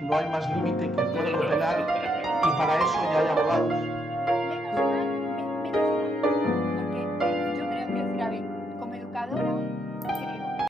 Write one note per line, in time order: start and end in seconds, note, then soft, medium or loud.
0.00 0.57 G2 medium
0.00 0.57 D3 soft
0.00 0.58 A#3 soft
0.00 0.59 F4 medium
0.00 0.59 F5 medium
0.12 0.36 G5 medium
0.52 3.48 G#2 medium
0.56 3.50 F#3 soft
0.56 3.52 A#3 medium
0.63 3.54 C4 medium
0.98 1.14 D5 medium
1.15 1.28 B4 medium
1.34 1.57 C5 medium
1.52 1.79 D5 medium
1.70 1.87 D#5 medium
1.88 2.01 F5 medium
2.06 2.29 F#5 medium
2.24 2.51 A#5 medium
2.43 2.60 D6 loud
2.63 2.75 B5 medium
2.81 2.95 C6 loud
2.94 3.02 G#5 medium
3.05 3.29 D#5 medium
3.16 3.33 C5 medium
3.37 3.49 D5 medium
3.49 6.43 A#2 medium
3.49 6.42 D#3 medium
3.53 4.25 F4 medium
3.53 3.77 C#5 medium
3.70 3.87 F5 medium
4.27 4.74 F4 medium
4.27 4.75 A#4 medium
4.27 4.75 C#5 medium
4.27 4.74 F5 medium
4.72 6.43 G#3 soft
4.77 5.68 C#4 medium
4.77 5.67 G#4 medium
4.77 5.67 A#4 medium
4.77 5.67 C#5 medium
5.73 6.21 D#4 medium
5.73 6.21 G#4 medium
5.73 6.21 A#4 medium
5.73 6.21 D#5 loud
6.23 7.14 D4 medium
6.23 7.14 G#4 medium
6.23 7.14 B4 medium
6.23 7.14 D5 medium
6.45 9.37 G2 medium
6.45 9.37 F3 soft
6.45 9.37 G#3 medium
6.45 7.91 B3 medium
7.20 7.50 F4 medium
7.20 7.50 B4 medium
7.20 7.50 D5 medium
7.20 7.50 F5 medium
7.89 9.34 G3 soft
7.89 9.37 B3 soft
9.31 10.68 C3 soft
9.31 10.68 G3 soft
9.37 10.68 A#3 soft
9.37 10.68 D#4 soft
9.37 10.68 A#4 medium
9.37 10.07 D#5 medium
9.42 10.68 D#3 medium
10.05 10.09 F#5 medium
10.09 10.56 G5 medium
10.59 10.64 G#5 medium